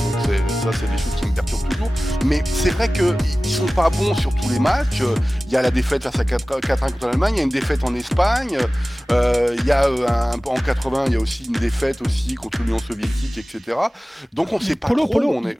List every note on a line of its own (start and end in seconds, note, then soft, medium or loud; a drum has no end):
0.00 0.11 A#2 medium
0.00 0.98 D4 medium
0.00 1.73 G#4 medium
0.00 1.77 F5 medium
0.00 3.65 A#5 medium
0.00 snare medium
0.00 open hi-hat loud
0.00 tambourine medium
0.13 0.22 A#2 medium
0.13 0.23 A#2 medium
0.13 0.23 D4 medium
0.13 0.23 G#4 medium
0.13 0.23 A#4 medium
0.13 0.23 G#5 medium
0.13 closed hi-hat soft
0.24 0.45 A#1 medium
0.24 0.59 A#2 loud
0.24 0.59 D4 medium
0.24 0.59 G#4 medium
0.24 0.59 A#4 medium
0.24 0.59 F5 loud
0.24 kick loud
0.24 closed hi-hat medium
0.24 tambourine medium
0.38 closed hi-hat soft
0.49 0.60 A#2 medium
0.49 open hi-hat loud
0.49 tambourine medium
0.62 0.71 A#2 loud
0.62 0.97 A#2 medium
0.62 0.97 D4 medium
0.62 0.97 G#4 medium
0.62 0.97 A#4 medium
0.62 0.97 G#5 loud
0.62 closed hi-hat soft
0.73 0.84 A#1 medium
0.73 kick loud
0.73 snare loud
0.73 clap loud
0.73 closed hi-hat medium
0.73 tambourine medium
0.87 snare soft
0.87 closed hi-hat soft
0.98 1.09 D#1 medium
0.98 5.16 C#4 medium
0.98 snare soft
0.98 open hi-hat loud
0.98 tambourine medium
1.11 1.21 D#1 medium
1.11 5.16 D#5 medium
1.11 snare soft
1.11 closed hi-hat soft
1.21 1.43 D#2 loud
1.21 5.16 F#4 medium
1.21 kick loud
1.21 closed hi-hat medium
1.21 tambourine medium
1.36 closed hi-hat soft
1.47 1.58 D#1 medium
1.47 open hi-hat loud
1.47 tambourine medium
1.61 1.70 D#1 medium
1.61 closed hi-hat soft
1.72 1.83 D#2 medium
1.72 kick loud
1.72 snare loud
1.72 clap loud
1.72 closed hi-hat medium
1.72 tambourine medium
1.85 closed hi-hat soft
1.96 2.07 D#1 medium
1.96 open hi-hat loud
1.96 tambourine medium
2.10 2.19 D#1 medium
2.10 closed hi-hat soft
2.21 2.41 D#2 medium
2.21 kick loud
2.21 closed hi-hat medium
2.21 tambourine medium
2.34 closed hi-hat soft
2.46 2.56 D#1 medium
2.46 open hi-hat loud
2.46 tambourine medium
2.59 2.68 D#1 loud
2.59 closed hi-hat soft
2.69 2.81 D#2 medium
2.69 kick loud
2.69 snare loud
2.69 clap loud
2.69 closed hi-hat medium
2.69 tambourine medium
2.84 closed hi-hat soft
2.95 3.06 G#2 medium
2.95 open hi-hat loud
2.95 tambourine medium
3.08 3.17 G#2 medium
3.08 closed hi-hat soft
3.18 3.40 G#1 medium
3.18 5.16 G#5 medium
3.18 kick loud
3.18 closed hi-hat medium
3.18 tambourine medium
3.33 closed hi-hat soft
3.44 3.55 G#2 medium
3.44 open hi-hat loud
3.44 tambourine medium
3.57 3.66 G#2 medium
3.57 snare soft
3.57 closed hi-hat soft
3.68 3.79 G#1 medium
3.68 kick loud
3.68 snare loud
3.68 clap loud
3.68 closed hi-hat medium
3.68 tambourine medium
3.82 snare soft
3.82 closed hi-hat soft
3.93 4.04 G#2 medium
3.93 snare medium
3.93 open hi-hat loud
3.93 tambourine medium
4.06 4.16 G#2 medium
4.06 closed hi-hat soft
4.18 4.38 G#1 medium
4.18 kick loud
4.18 closed hi-hat medium
4.18 tambourine medium
4.31 closed hi-hat soft
4.42 4.53 G#2 medium
4.42 open hi-hat loud
4.42 tambourine medium
4.56 4.65 G#2 loud
4.56 closed hi-hat soft
4.67 4.87 G#1 medium
4.67 kick loud
4.67 snare loud
4.67 clap loud
4.67 closed hi-hat medium
4.67 tambourine medium
4.80 snare soft
4.80 closed hi-hat soft
4.91 5.02 G#2 medium
4.91 snare soft
4.91 open hi-hat loud
4.91 tambourine medium
5.05 5.14 G#2 medium
5.05 snare soft
5.05 closed hi-hat soft
5.16 kick loud
5.16 closed hi-hat medium
5.29 closed hi-hat soft
5.41 closed hi-hat medium
5.54 closed hi-hat soft
5.65 kick loud
5.65 clap loud
5.65 closed hi-hat medium
5.79 closed hi-hat soft
5.90 closed hi-hat medium
6.03 closed hi-hat soft
6.14 kick loud
6.14 closed hi-hat medium
6.28 closed hi-hat soft
6.39 closed hi-hat medium
6.52 closed hi-hat soft
6.64 kick loud
6.64 clap loud
6.64 closed hi-hat medium
6.77 closed hi-hat soft
6.88 closed hi-hat medium
7.02 closed hi-hat soft
7.13 kick loud
7.13 closed hi-hat medium
7.26 closed hi-hat soft
7.37 closed hi-hat medium
7.51 closed hi-hat soft
7.62 kick loud
7.62 clap loud
7.62 closed hi-hat medium
7.75 closed hi-hat soft
7.87 closed hi-hat medium
8.00 closed hi-hat soft
8.11 kick loud
8.11 closed hi-hat medium
8.25 closed hi-hat soft
8.36 closed hi-hat medium
8.49 closed hi-hat soft
8.60 kick loud
8.60 clap loud
8.60 closed hi-hat medium
8.74 closed hi-hat soft
8.85 closed hi-hat medium
8.98 closed hi-hat soft
9.09 kick loud
9.09 closed hi-hat medium
9.23 closed hi-hat soft
9.34 closed hi-hat medium
9.48 closed hi-hat soft
9.59 kick loud
9.59 clap loud
9.59 closed hi-hat medium
9.72 closed hi-hat soft
9.83 closed hi-hat medium
9.97 closed hi-hat soft
10.08 kick loud
10.08 closed hi-hat medium
10.21 closed hi-hat soft
10.33 closed hi-hat medium
10.46 closed hi-hat soft
10.57 kick loud
10.57 clap loud
10.57 closed hi-hat medium
10.71 closed hi-hat soft
10.82 closed hi-hat medium
10.95 closed hi-hat soft
11.06 kick loud
11.06 closed hi-hat medium
11.20 closed hi-hat soft
11.31 closed hi-hat medium
11.44 closed hi-hat soft
11.55 kick loud
11.55 clap loud
11.55 closed hi-hat medium
11.69 closed hi-hat soft
11.80 closed hi-hat medium
11.93 closed hi-hat soft
12.05 kick loud
12.05 closed hi-hat medium
12.18 closed hi-hat soft
12.29 closed hi-hat medium
12.43 closed hi-hat soft
12.54 kick loud
12.54 clap loud
12.54 closed hi-hat medium
12.67 closed hi-hat soft
12.78 closed hi-hat medium
12.92 closed hi-hat soft
13.03 kick medium
13.03 snare medium
13.03 crash medium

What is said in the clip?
Donc ça, c'est des choses qui me perturbent toujours. Mais c'est vrai qu'ils ils sont pas bons sur tous les matchs. Il y a la défaite face à 4-1 contre l'Allemagne, il y a une défaite en Espagne, il y a un, en 80, il y a aussi une défaite aussi contre l'Union soviétique, etc. Donc on ne sait pas trop où on est.